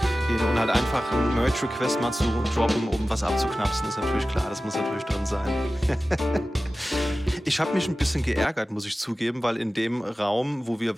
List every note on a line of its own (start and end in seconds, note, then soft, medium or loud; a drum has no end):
0.02 0.35 D2 loud
0.02 2.52 D3 medium
0.02 2.52 A3 medium
0.02 2.52 G4 medium
0.02 0.78 B4 loud
0.02 kick loud
0.02 closed hi-hat medium
0.02 high bongo medium
0.21 0.31 D2 medium
0.21 0.31 A2 medium
0.21 closed hi-hat medium
0.38 0.56 D2 loud
0.38 0.57 A3 medium
0.38 0.49 A3 medium
0.38 0.57 D4 medium
0.38 0.52 D4 loud
0.38 0.49 D4 medium
0.38 0.57 F4 medium
0.38 0.50 F4 medium
0.38 0.53 F4 medium
0.38 0.58 A4 medium
0.38 0.53 A4 loud
0.38 closed hi-hat medium
0.57 0.67 D2 medium
0.57 0.67 A2 medium
0.57 closed hi-hat medium
0.57 high bongo medium
0.75 0.91 B1 loud
0.75 1.44 A4 medium
0.75 kick loud
0.75 snare loud
0.75 closed hi-hat loud
0.93 1.04 D2 medium
0.93 1.04 A2 medium
0.93 closed hi-hat medium
1.11 1.44 C2 medium
1.11 1.29 A3 medium
1.11 1.22 A3 medium
1.11 1.25 D4 medium
1.11 1.30 D4 medium
1.11 1.22 D4 medium
1.11 1.22 F4 medium
1.11 1.25 F4 medium
1.11 1.29 F4 medium
1.11 1.25 A4 loud
1.11 1.29 A4 medium
1.11 closed hi-hat medium
1.11 high bongo soft
1.11 low bongo medium
1.29 1.40 D2 medium
1.29 1.40 A2 medium
1.29 muted clean electric guitar stroke soft
1.47 2.53 F4 medium
1.47 kick loud
1.47 closed hi-hat medium
1.47 high bongo medium
1.65 1.76 D2 medium
1.65 1.76 A2 medium
1.83 2.02 A3 medium
1.83 1.94 A3 medium
1.83 2.02 D4 medium
1.83 1.97 D4 medium
1.83 1.95 D4 medium
1.83 1.98 F4 medium
1.83 1.95 F4 medium
1.83 2.03 F4 medium
1.83 1.98 A4 loud
1.83 2.03 A4 medium
1.83 closed hi-hat medium
2.02 2.13 D2 medium
2.02 2.13 A2 medium
2.02 closed hi-hat medium
2.20 2.71 D2 loud
2.20 kick loud
2.20 snare medium
2.39 2.49 D2 medium
2.39 2.49 A2 medium
2.39 high bongo soft
2.44 snare medium
2.56 2.74 A3 medium
2.56 2.67 A3 medium
2.56 2.70 D4 medium
2.56 2.75 D4 medium
2.56 2.67 D4 medium
2.56 2.75 F4 medium
2.56 2.70 F4 medium
2.56 2.67 F4 medium
2.56 2.75 A4 loud
2.56 2.70 A4 loud
2.56 low bongo medium
2.69 snare loud
2.75 2.82 F4 soft
2.75 2.82 A4 soft
2.75 high bongo medium
2.92 3.25 C2 loud
2.92 kick loud
2.92 closed hi-hat medium
2.92 high bongo medium
3.11 3.22 C3 medium
3.11 closed hi-hat medium
3.28 3.45 C2 loud
3.28 3.47 G3 medium
3.28 3.40 G3 medium
3.28 3.42 C4 medium
3.28 3.47 C4 medium
3.28 3.40 C4 medium
3.28 3.47 E4 medium
3.28 3.42 E4 medium
3.28 3.40 E4 medium
3.28 3.43 G4 loud
3.28 3.48 G4 medium
3.28 3.49 G4 medium
3.28 closed hi-hat medium
3.47 3.58 C3 medium
3.47 4.04 A4 loud
3.47 closed hi-hat soft
3.47 high bongo medium
3.65 3.81 B1 medium
3.65 kick loud
3.65 cross-stick loud
3.65 closed hi-hat loud
3.84 3.94 C3 medium
3.84 closed hi-hat medium
4.01 4.34 C2 medium
4.01 4.19 G3 medium
4.01 4.12 G3 medium
4.01 4.15 C4 medium
4.01 4.20 C4 medium
4.01 4.12 C4 medium
4.01 4.20 E4 medium
4.01 4.15 E4 medium
4.01 4.12 E4 medium
4.01 4.20 G4 loud
4.01 4.15 G4 loud
4.01 4.20 G4 medium
4.01 closed hi-hat medium
4.01 high bongo soft
4.01 low bongo medium
4.20 4.30 C3 medium
4.20 5.43 E4 medium
4.20 closed hi-hat soft
4.36 kick loud
4.36 closed hi-hat medium
4.36 high bongo medium
4.55 4.66 C3 medium
4.55 muted clean electric guitar stroke medium
4.55 closed hi-hat soft
4.73 4.84 G3 medium
4.73 4.92 G3 medium
4.73 4.87 C4 medium
4.73 4.85 C4 medium
4.73 4.93 C4 medium
4.73 4.88 E4 medium
4.73 4.85 E4 medium
4.73 4.93 E4 medium
4.73 4.88 G4 loud
4.73 4.93 G4 medium
4.73 closed hi-hat medium
4.92 5.03 C3 medium
4.92 high bongo medium
5.10 5.79 C2 medium
5.10 kick loud
5.10 cross-stick loud
5.10 closed hi-hat medium
5.28 5.39 C3 medium
5.28 closed hi-hat medium
5.45 5.57 G3 medium
5.45 5.65 G3 medium
5.45 5.60 C4 medium
5.45 5.57 C4 medium
5.45 5.65 C4 medium
5.45 5.60 E4 medium
5.45 5.57 E4 medium
5.45 5.66 E4 medium
5.45 5.60 G4 medium
5.45 5.66 G4 medium
5.45 open hi-hat medium
5.45 low bongo medium
5.65 high bongo medium
5.82 6.15 D2 loud
5.82 kick loud
5.82 closed hi-hat medium
5.82 high bongo medium
6.00 6.11 D2 medium
6.00 6.11 A2 soft
6.00 closed hi-hat medium
6.18 6.36 D2 loud
6.18 6.30 A3 medium
6.18 6.38 A3 medium
6.18 6.32 D4 medium
6.18 6.30 D4 medium
6.18 6.38 D4 medium
6.18 6.33 F4 medium
6.18 6.30 F4 medium
6.18 6.38 F4 medium
6.18 6.33 A4 loud
6.18 6.39 A4 medium
6.18 closed hi-hat medium
6.37 6.48 D2 medium
6.37 6.48 A2 medium
6.37 high bongo medium
6.55 6.72 B1 loud
6.55 kick loud
6.55 cross-stick loud
6.55 closed hi-hat loud
6.73 6.84 D2 medium
6.73 6.84 A2 medium
6.73 closed hi-hat medium
6.91 7.25 C2 medium
6.91 7.02 A3 medium
6.91 7.10 A3 medium
6.91 7.02 D4 medium
6.91 7.05 D4 medium
6.91 7.11 D4 medium
6.91 7.02 F4 medium
6.91 7.05 F4 medium
6.91 7.11 F4 medium
6.91 7.06 A4 loud
6.91 7.11 A4 medium
6.91 closed hi-hat medium
6.91 high bongo soft
6.91 low bongo medium
7.09 7.20 D2 medium
7.09 7.20 A2 medium
7.27 kick loud
7.27 closed hi-hat medium
7.27 high bongo medium
7.45 7.56 D2 medium
7.45 7.56 A2 medium
7.45 muted clean electric guitar stroke soft
7.45 closed hi-hat soft
7.63 7.74 A3 medium
7.63 7.83 A3 medium
7.63 7.75 D4 medium
7.63 7.78 D4 medium
7.63 7.83 D4 medium
7.63 7.75 F4 medium
7.63 7.78 F4 medium
7.63 7.83 F4 medium
7.63 7.78 A4 loud
7.63 7.84 A4 medium
7.63 closed hi-hat medium
7.82 7.93 D2 medium
7.82 7.93 A2 medium
7.82 high bongo medium
8.00 8.45 D2 medium
8.00 kick loud
8.00 cross-stick loud
8.00 closed hi-hat medium
8.18 8.29 D2 medium
8.18 8.29 A2 medium
8.18 closed hi-hat medium
8.35 8.45 A3 medium
8.35 8.45 D4 medium
8.35 8.45 F4 medium
8.35 8.45 A4 loud
8.35 8.45 A4 medium
8.35 open hi-hat medium
8.35 low bongo medium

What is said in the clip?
gehen und halt einfach einen Merge-Request mal zu droppen, um was abzuknapsen, ist natürlich klar. Das muss natürlich drin sein. ich habe mich ein bisschen geärgert, muss ich zugeben, weil in dem Raum, wo wir